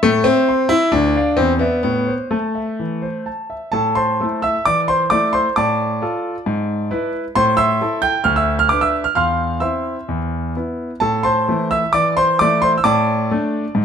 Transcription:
0.03 A2 A3
0.24 C4 E5
0.49 C6
0.69 E4 E5
0.92 D2 D4
1.16 D5 F5
1.37 E2 C4
1.59 B3 D5 E5
1.83 A2 B3
2.07 C5
2.31 A3 A5
2.55 E5
2.79 E3
3.02 C5
3.26 A5
3.50 E5
3.72 A2 A4 A5
3.95 C5 A5 C6
4.20 A3 E4 A4
4.42 E5 E6
4.65 E3 D5 D6
4.88 C5 C6
5.10 A3 E4 A4 D5 D6
5.33 C5 C6
5.56 A2 D5 A5 D6
6.02 F4 A4
6.46 G#2
6.91 E4 B4
7.35 A2 C5 C6
7.57 E5 C6 E6
7.81 E4 A4
8.02 G5 G6
8.24 D2 F6
8.36 E5 E6
8.59 F6
8.69 D4 B4 D6
8.81 E5 E6
9.04 F6
9.15 E2 F5 C6 F6
9.60 C4 E4 E5 C6 E6
10.09 E2
10.56 B3 E4
11.00 A2 A4 A5
11.23 C5 A5 C6
11.48 E3 A3 E4
11.71 E5 E6
11.93 E3 D5 D6
12.17 C5 C6
12.39 E3 A3 E4 D5 D6
12.62 C5 C6
12.78 E6
12.84 A2 D5 A5 D6
13.31 A3 D4
13.75 G#2

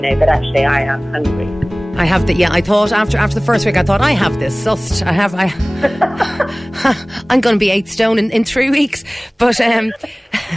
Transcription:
Already playing: C#3
0.10 F#1 A3 E4 G#4, kick, closed hi-hat
0.33 B1 B2, kick, closed hi-hat
0.56 B1 A3 E4 G#4, cross-stick, closed hi-hat
0.79 closed hi-hat
1.01 kick, closed hi-hat
1.24 F#2 F#3 A3 E4 G#4, kick, cross-stick, closed hi-hat
1.47 closed hi-hat
1.70 A3 E4 G#4, closed hi-hat
1.93 B1, kick, closed hi-hat
2.16 F#1 F#3 A3 E4 G#4, kick, cross-stick, closed hi-hat
2.39 F#1, closed hi-hat
2.62 closed hi-hat
2.85 A3 E4 G#4, kick, cross-stick, closed hi-hat
3.07 C#2 C#3, kick, closed hi-hat
3.30 closed hi-hat
3.53 A3 E4 G#4, cross-stick, closed hi-hat
3.76 F#1, kick, closed hi-hat
3.99 B1 B2 A3 E4 G#4, kick, closed hi-hat
4.21 B1 A3 E4 G#4, cross-stick, closed hi-hat
4.45 closed hi-hat
4.68 kick, closed hi-hat
4.90 F#2 F#3 A3 E4 G#4, kick, cross-stick, closed hi-hat
5.14 closed hi-hat
5.36 closed hi-hat
5.54 E3
5.59 E2 G#3, kick, crash
5.65 C#4
5.69 F#4

